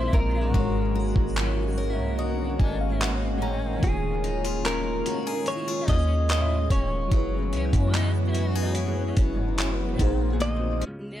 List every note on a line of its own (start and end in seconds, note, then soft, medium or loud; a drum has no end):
0.00 0.54 A#2 medium
0.00 7.08 D#3 medium
0.00 0.13 G#3 medium
0.00 0.50 G#3 medium
0.00 7.08 A#3 medium
0.00 0.62 C4 medium
0.00 0.52 D#4 medium
0.00 0.95 D#4 medium
0.00 0.51 F4 medium
0.00 0.10 G#4 medium
0.00 0.11 C5 medium
0.00 0.15 C5 medium
0.13 0.53 A#1 medium
0.13 0.54 G#3 medium
0.13 2.56 A#4 medium
0.13 kick medium
0.51 1.13 G#1 loud
0.51 3.77 G#2 medium
0.51 3.78 G#3 medium
0.51 10.86 G#3 medium
0.51 4.04 G#3 medium
0.51 7.08 C#4 medium
0.51 3.80 F#4 medium
0.51 kick medium
0.55 3.79 F#4 medium
0.55 3.80 A#4 medium
0.59 1.76 C#5 medium
0.95 2.17 F#4 medium
1.16 2.00 G#1 loud
1.16 kick medium
1.36 2.59 C#4 medium
1.36 clap medium
1.78 5.06 A#4 medium
1.78 2.16 C#5 medium
1.98 2.57 C2 medium
2.19 2.99 F#4 medium
2.19 2.57 D#5 medium
2.60 3.79 G#1 medium
2.60 3.41 C#4 medium
2.60 2.79 G#5 medium
2.60 kick medium
2.81 3.00 F5 medium
3.01 3.91 F#4 medium
3.01 3.39 F#5 medium
3.01 clap loud
3.42 4.27 C#4 medium
3.42 3.80 A#5 medium
3.79 5.02 D#1 loud
3.79 5.83 D#3 medium
3.79 7.12 D#3 medium
3.79 5.84 A#3 medium
3.79 5.85 F4 medium
3.79 kick loud
3.79 closed hi-hat medium
3.83 7.09 F4 medium
3.83 4.66 G#4 medium
3.83 5.86 G#4 medium
3.83 5.87 C#5 medium
4.24 4.45 D#4 medium
4.24 closed hi-hat soft
4.44 5.47 F4 medium
4.44 closed hi-hat medium
4.65 5.88 C#4 medium
4.65 5.50 A#4 medium
4.65 clap medium
4.65 closed hi-hat medium
5.06 5.27 F#4 medium
5.06 closed hi-hat medium
5.27 7.20 G#4 medium
5.46 5.68 D#4 medium
5.46 5.86 C#5 loud
5.46 closed hi-hat medium
5.68 6.28 F4 medium
5.87 6.67 D#2 loud
5.87 7.11 D#3 soft
5.87 7.11 A#3 soft
5.87 6.70 C#4 medium
5.87 7.12 F4 soft
5.87 7.12 G#4 soft
5.87 6.29 D#5 loud
5.87 kick medium
5.87 closed hi-hat medium
5.91 7.13 C#5 medium
6.29 7.20 F4 medium
6.29 6.71 D#5 medium
6.29 clap loud
6.29 closed hi-hat medium
6.70 7.10 D#1 loud
6.70 7.93 C#4 medium
6.70 9.14 C#5 medium
6.70 kick medium
6.70 closed hi-hat medium
7.08 7.54 F#1 loud
7.08 9.96 E3 medium
7.08 9.93 F#3 medium
7.08 10.08 F#3 medium
7.08 9.96 B3 medium
7.08 9.94 C#4 medium
7.08 9.96 C#4 medium
7.08 9.96 F#4 medium
7.08 kick medium
7.08 closed hi-hat medium
7.12 9.95 E4 medium
7.12 9.96 G#4 medium
7.12 9.97 B4 medium
7.53 7.72 C#2 medium
7.53 8.75 E4 medium
7.53 closed hi-hat soft
7.73 9.13 F#2 medium
7.73 kick loud
7.73 closed hi-hat medium
7.94 9.16 B3 medium
7.94 clap loud
7.94 closed hi-hat medium
8.35 8.55 F#4 medium
8.35 closed hi-hat medium
8.55 10.08 G#4 medium
8.75 9.57 E4 medium
8.75 closed hi-hat medium
9.17 9.96 F#1 loud
9.17 10.08 B3 medium
9.17 kick medium
9.17 closed hi-hat medium
9.58 10.08 E4 medium
9.58 clap loud
9.58 closed hi-hat medium
9.96 10.86 A#1 loud
9.96 10.86 A#2 medium
9.96 10.39 A#2 medium
9.96 10.86 D#3 medium
9.96 10.86 A#3 medium
9.96 10.86 C4 medium
9.96 10.86 F4 medium
9.96 kick loud
10.00 10.86 D#4 medium
10.00 10.86 G#4 medium
10.00 closed hi-hat medium
10.04 10.86 C5 medium
10.40 10.86 A#2 medium
10.40 10.86 D#5 loud
10.40 closed hi-hat soft
10.81 10.86 C4 medium
10.81 closed hi-hat soft